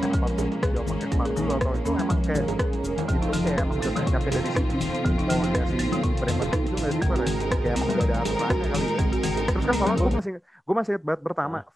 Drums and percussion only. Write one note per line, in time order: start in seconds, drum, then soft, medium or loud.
0.02 closed hi-hat soft
0.02 high conga medium
0.02 cabasa soft
0.13 kick loud
0.13 closed hi-hat medium
0.13 cabasa medium
0.26 closed hi-hat soft
0.26 low bongo medium
0.26 cabasa soft
0.38 high bongo loud
0.38 high conga medium
0.38 cabasa loud
0.52 closed hi-hat soft
0.52 low bongo medium
0.52 cabasa soft
0.62 kick loud
0.62 cross-stick loud
0.62 closed hi-hat soft
0.62 high conga medium
0.62 cabasa medium
0.76 closed hi-hat soft
0.76 cabasa soft
0.86 low bongo medium
0.86 low conga loud
0.86 cabasa medium
1.01 closed hi-hat soft
1.01 cabasa soft
1.12 kick loud
1.12 closed hi-hat medium
1.12 high bongo medium
1.12 low bongo medium
1.12 cabasa medium
1.25 closed hi-hat soft
1.25 cabasa soft
1.37 low conga medium
1.37 cabasa medium
1.50 closed hi-hat soft
1.50 high bongo medium
1.50 low bongo medium
1.50 cabasa soft
1.61 kick loud
1.61 cross-stick loud
1.61 closed hi-hat medium
1.61 cabasa soft
1.74 low bongo medium
1.74 cabasa soft
1.86 high conga medium
1.86 cabasa medium
1.99 closed hi-hat soft
1.99 high conga loud
1.99 cabasa soft
2.10 kick loud
2.10 closed hi-hat medium
2.10 low bongo medium
2.10 low conga medium
2.10 cabasa medium
2.24 closed hi-hat soft
2.24 cabasa soft
2.34 low bongo medium
2.34 low conga medium
2.34 cabasa medium
2.48 closed hi-hat soft
2.48 high bongo medium
2.48 cabasa soft
2.59 kick loud
2.59 cross-stick loud
2.59 closed hi-hat soft
2.59 cabasa soft
2.72 closed hi-hat soft
2.72 low bongo medium
2.72 high conga medium
2.72 cabasa soft
2.84 cabasa medium
2.98 closed hi-hat soft
2.98 low bongo medium
2.98 low conga medium
2.98 cabasa soft
3.09 kick loud
3.09 closed hi-hat medium
3.09 mid tom loud
3.09 high bongo medium
3.09 cabasa medium
3.22 closed hi-hat soft
3.22 low bongo medium
3.22 cabasa soft
3.32 open hi-hat medium
3.32 mid tom medium
3.32 low conga medium
3.32 cabasa medium
3.47 closed hi-hat soft
3.47 high bongo medium
3.47 low bongo medium
3.47 cabasa soft
3.58 kick loud
3.58 cross-stick loud
3.58 closed hi-hat medium
3.58 cabasa soft
3.72 mid tom loud
3.72 cabasa soft
3.82 open hi-hat medium
3.82 low bongo medium
3.82 high conga medium
3.82 cabasa medium
3.96 closed hi-hat soft
3.96 high conga medium
3.96 cabasa soft
4.07 kick loud
4.07 closed hi-hat medium
4.07 low bongo medium
4.07 cabasa soft
4.21 closed hi-hat soft
4.21 cabasa soft
4.31 open hi-hat medium
4.31 high bongo medium
4.31 high conga medium
4.31 cabasa medium
4.46 closed hi-hat soft
4.46 low bongo medium
4.46 cabasa soft
4.56 kick loud
4.56 cross-stick loud
4.56 closed hi-hat medium
4.56 high conga medium
4.56 cabasa soft
4.70 closed hi-hat soft
4.70 low bongo medium
4.70 cabasa soft
4.80 open hi-hat medium
4.80 low conga medium
4.80 cabasa medium
4.95 closed hi-hat soft
4.95 cabasa soft
5.05 kick loud
5.05 closed hi-hat medium
5.05 mid tom loud
5.05 high bongo medium
5.05 low bongo medium
5.05 high conga soft
5.05 cabasa medium
5.19 closed hi-hat soft
5.19 cabasa soft
5.30 open hi-hat medium
5.30 mid tom medium
5.30 low bongo medium
5.30 low conga medium
5.30 cabasa medium
5.43 closed hi-hat soft
5.43 high bongo medium
5.43 cabasa soft
5.54 kick loud
5.54 cross-stick medium
5.54 closed hi-hat medium
5.54 cabasa soft
5.68 mid tom medium
5.68 low bongo medium
5.68 cabasa soft
5.79 open hi-hat medium
5.79 high conga medium
5.79 cabasa medium
5.92 closed hi-hat soft
5.92 low bongo medium
5.92 high conga medium
5.92 cabasa soft
6.04 kick loud
6.04 closed hi-hat medium
6.04 cabasa soft
6.17 closed hi-hat soft
6.17 cabasa soft
6.28 open hi-hat medium
6.28 low bongo medium
6.28 low conga medium
6.28 cabasa medium
6.41 closed hi-hat soft
6.41 high bongo medium
6.41 cabasa soft
6.53 kick loud
6.53 cross-stick loud
6.53 closed hi-hat medium
6.53 low bongo medium
6.53 cabasa soft
6.66 closed hi-hat soft
6.66 high conga medium
6.66 cabasa soft
6.77 open hi-hat medium
6.77 cabasa medium
6.91 closed hi-hat soft
6.91 low bongo medium
6.91 low conga medium
6.91 cabasa soft
7.02 kick loud
7.02 closed hi-hat medium
7.02 mid tom medium
7.02 high bongo medium
7.02 cabasa soft
7.16 closed hi-hat soft
7.16 low bongo medium
7.16 cabasa soft
7.26 open hi-hat medium
7.26 mid tom medium
7.26 low conga medium
7.26 cabasa medium
7.40 closed hi-hat soft
7.40 high bongo medium
7.40 cabasa soft
7.51 kick loud
7.51 cross-stick loud
7.51 closed hi-hat medium
7.51 low bongo medium
7.51 cabasa soft
7.65 mid tom medium
7.65 cabasa soft
7.75 open hi-hat medium
7.75 low bongo medium
7.75 high conga medium
7.75 cabasa medium
7.88 closed hi-hat soft
7.88 high conga loud
7.88 cabasa soft
8.00 kick loud
8.00 closed hi-hat medium
8.00 cabasa soft
8.14 closed hi-hat soft
8.14 low bongo medium
8.14 cabasa soft
8.25 open hi-hat medium
8.25 high bongo loud
8.25 high conga medium
8.25 cabasa medium
8.39 closed hi-hat soft
8.39 low bongo medium
8.39 cabasa soft
8.50 kick loud
8.50 cross-stick loud
8.50 closed hi-hat medium
8.50 high conga medium
8.50 cabasa soft
8.64 closed hi-hat soft
8.64 cabasa soft
8.74 open hi-hat medium
8.74 low bongo medium
8.74 low conga loud
8.74 cabasa medium
8.88 closed hi-hat soft
8.88 cabasa soft
8.99 kick loud
8.99 closed hi-hat medium
8.99 mid tom medium
8.99 high bongo medium
8.99 low bongo medium
8.99 high conga medium
8.99 cabasa medium
9.13 closed hi-hat soft
9.13 cabasa soft
9.23 open hi-hat loud
9.23 mid tom medium
9.23 low conga medium
9.23 cabasa medium
9.37 closed hi-hat soft
9.37 high bongo medium
9.37 low bongo medium
9.37 cabasa soft
9.48 kick loud
9.48 cross-stick loud
9.48 closed hi-hat medium
9.48 cabasa soft
9.61 closed hi-hat soft
9.61 mid tom medium
9.61 low bongo medium
9.61 cabasa soft
9.73 open hi-hat medium
9.73 high conga medium
9.73 cabasa medium
9.86 closed hi-hat soft
9.86 high conga loud
9.86 cabasa soft
9.97 kick loud
9.97 closed hi-hat medium
9.97 low bongo medium
9.97 low conga medium
9.97 cabasa soft
10.11 closed hi-hat soft
10.11 cabasa soft